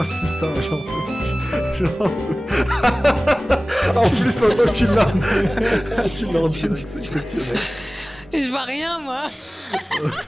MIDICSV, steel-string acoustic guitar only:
0, 0, Header, 1, 2, 480
1, 0, Start_track
1, 0, Key_signature, 1, "major"
1, 0, Tempo, 326087
1, 1288, Time_signature, 4, 2, 24, 8
1, 13563, End_track
2, 0, Start_track
2, 0, Title_t, "Steel-string acoustic guitar"
2, 0, Program_c, 0, 25
2, 317, Note_on_c, 0, 52, 51
2, 317, Note_on_c, 0, 59, 51
2, 327, Note_on_c, 0, 62, 59
2, 330, Note_on_c, 0, 67, 61
2, 628, Note_off_c, 0, 52, 0
2, 628, Note_off_c, 0, 59, 0
2, 633, Note_off_c, 0, 62, 0
2, 634, Note_off_c, 0, 67, 0
2, 796, Note_on_c, 0, 52, 68
2, 800, Note_on_c, 0, 59, 71
2, 807, Note_on_c, 0, 62, 84
2, 810, Note_on_c, 0, 67, 85
2, 967, Note_off_c, 0, 52, 0
2, 968, Note_off_c, 0, 59, 0
2, 972, Note_off_c, 0, 62, 0
2, 973, Note_off_c, 0, 67, 0
2, 1280, Note_on_c, 0, 52, 65
2, 1283, Note_on_c, 0, 55, 67
2, 1287, Note_on_c, 0, 60, 66
2, 1291, Note_on_c, 0, 64, 61
2, 1292, Note_on_c, 0, 69, 68
2, 1590, Note_off_c, 0, 52, 0
2, 1591, Note_off_c, 0, 55, 0
2, 1593, Note_off_c, 0, 60, 0
2, 1595, Note_off_c, 0, 64, 0
2, 1596, Note_off_c, 0, 69, 0
2, 1768, Note_on_c, 0, 52, 70
2, 1772, Note_on_c, 0, 55, 72
2, 1777, Note_on_c, 0, 60, 77
2, 1779, Note_on_c, 0, 64, 74
2, 1784, Note_on_c, 0, 69, 84
2, 1933, Note_off_c, 0, 52, 0
2, 1935, Note_off_c, 0, 55, 0
2, 1937, Note_off_c, 0, 60, 0
2, 1939, Note_off_c, 0, 64, 0
2, 1941, Note_off_c, 0, 69, 0
2, 2259, Note_on_c, 0, 52, 51
2, 2260, Note_on_c, 0, 55, 52
2, 2267, Note_on_c, 0, 60, 58
2, 2271, Note_on_c, 0, 64, 59
2, 2274, Note_on_c, 0, 69, 63
2, 2560, Note_off_c, 0, 52, 0
2, 2560, Note_off_c, 0, 55, 0
2, 2564, Note_off_c, 0, 60, 0
2, 2566, Note_off_c, 0, 64, 0
2, 2567, Note_off_c, 0, 69, 0
2, 2722, Note_on_c, 0, 52, 73
2, 2725, Note_on_c, 0, 55, 70
2, 2727, Note_on_c, 0, 60, 82
2, 2733, Note_on_c, 0, 64, 72
2, 2736, Note_on_c, 0, 69, 81
2, 2890, Note_off_c, 0, 52, 0
2, 2892, Note_off_c, 0, 55, 0
2, 2893, Note_off_c, 0, 60, 0
2, 2896, Note_off_c, 0, 64, 0
2, 2898, Note_off_c, 0, 69, 0
2, 3200, Note_on_c, 0, 50, 69
2, 3203, Note_on_c, 0, 55, 63
2, 3207, Note_on_c, 0, 60, 63
2, 3212, Note_on_c, 0, 67, 62
2, 3215, Note_on_c, 0, 62, 59
2, 3511, Note_off_c, 0, 50, 0
2, 3512, Note_off_c, 0, 55, 0
2, 3514, Note_off_c, 0, 60, 0
2, 3517, Note_off_c, 0, 67, 0
2, 3519, Note_off_c, 0, 62, 0
2, 3679, Note_on_c, 0, 50, 71
2, 3689, Note_on_c, 0, 55, 84
2, 3691, Note_on_c, 0, 60, 71
2, 3697, Note_on_c, 0, 62, 84
2, 3700, Note_on_c, 0, 67, 74
2, 3849, Note_off_c, 0, 50, 0
2, 3854, Note_off_c, 0, 55, 0
2, 3856, Note_off_c, 0, 60, 0
2, 3859, Note_off_c, 0, 62, 0
2, 3860, Note_off_c, 0, 67, 0
2, 4170, Note_on_c, 0, 50, 54
2, 4171, Note_on_c, 0, 55, 58
2, 4175, Note_on_c, 0, 60, 61
2, 4176, Note_on_c, 0, 67, 62
2, 4180, Note_on_c, 0, 62, 61
2, 4476, Note_off_c, 0, 50, 0
2, 4477, Note_off_c, 0, 55, 0
2, 4478, Note_off_c, 0, 60, 0
2, 4479, Note_off_c, 0, 67, 0
2, 4481, Note_off_c, 0, 62, 0
2, 4646, Note_on_c, 0, 50, 69
2, 4648, Note_on_c, 0, 60, 86
2, 4650, Note_on_c, 0, 55, 76
2, 4655, Note_on_c, 0, 62, 80
2, 4655, Note_on_c, 0, 67, 79
2, 4813, Note_off_c, 0, 50, 0
2, 4814, Note_off_c, 0, 60, 0
2, 4815, Note_off_c, 0, 55, 0
2, 4818, Note_off_c, 0, 62, 0
2, 4818, Note_off_c, 0, 67, 0
2, 5131, Note_on_c, 0, 50, 64
2, 5138, Note_on_c, 0, 54, 61
2, 5139, Note_on_c, 0, 59, 59
2, 5146, Note_on_c, 0, 62, 70
2, 5149, Note_on_c, 0, 67, 61
2, 5437, Note_off_c, 0, 50, 0
2, 5440, Note_off_c, 0, 54, 0
2, 5441, Note_off_c, 0, 59, 0
2, 5444, Note_off_c, 0, 62, 0
2, 5446, Note_off_c, 0, 67, 0
2, 5623, Note_on_c, 0, 50, 83
2, 5623, Note_on_c, 0, 54, 69
2, 5632, Note_on_c, 0, 59, 81
2, 5637, Note_on_c, 0, 62, 73
2, 5638, Note_on_c, 0, 67, 77
2, 5782, Note_off_c, 0, 50, 0
2, 5782, Note_off_c, 0, 54, 0
2, 5786, Note_off_c, 0, 59, 0
2, 5789, Note_off_c, 0, 62, 0
2, 5789, Note_off_c, 0, 67, 0
2, 6103, Note_on_c, 0, 50, 48
2, 6107, Note_on_c, 0, 54, 54
2, 6111, Note_on_c, 0, 62, 58
2, 6112, Note_on_c, 0, 59, 62
2, 6119, Note_on_c, 0, 67, 72
2, 6403, Note_off_c, 0, 50, 0
2, 6405, Note_off_c, 0, 54, 0
2, 6407, Note_off_c, 0, 59, 0
2, 6407, Note_off_c, 0, 62, 0
2, 6411, Note_off_c, 0, 67, 0
2, 6576, Note_on_c, 0, 50, 78
2, 6586, Note_on_c, 0, 59, 79
2, 6587, Note_on_c, 0, 54, 68
2, 6589, Note_on_c, 0, 62, 68
2, 6594, Note_on_c, 0, 67, 77
2, 6738, Note_off_c, 0, 50, 0
2, 6743, Note_off_c, 0, 59, 0
2, 6744, Note_off_c, 0, 54, 0
2, 6744, Note_off_c, 0, 62, 0
2, 6747, Note_off_c, 0, 67, 0
2, 7046, Note_on_c, 0, 43, 76
2, 7063, Note_on_c, 0, 50, 75
2, 7077, Note_on_c, 0, 59, 71
2, 7087, Note_on_c, 0, 62, 83
2, 7098, Note_on_c, 0, 67, 80
2, 12397, Note_off_c, 0, 43, 0
2, 12414, Note_off_c, 0, 50, 0
2, 12429, Note_off_c, 0, 59, 0
2, 12438, Note_off_c, 0, 62, 0
2, 12449, Note_off_c, 0, 67, 0
2, 13563, End_track
0, 0, End_of_file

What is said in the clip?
Putain, mais j'en peux plus. J'en peux. en plus, maintenant que tu l'as, tu l'as en direct, c'est exceptionnel. Je vois rien moi.